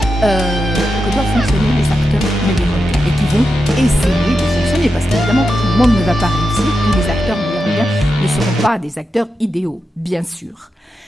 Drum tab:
RD |x-x-x-x-x-x-x-x-|x-x-x-x-x-x-x-x-|x-x-x-x---------|
SD |----o-------oo--|----o-------o---|----o---------oo|
BD |o-------o-----o-|o-----o---------|o-----o-----o---|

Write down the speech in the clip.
euh, que doivent fonctionner les acteurs meyeroldiens et qui vont essayer de fonctionner parce qu'évidemment tout le monde ne va pas réussir, tous les acteurs meyeroldiens ne seront pas des acteurs idéaux, bien sûr.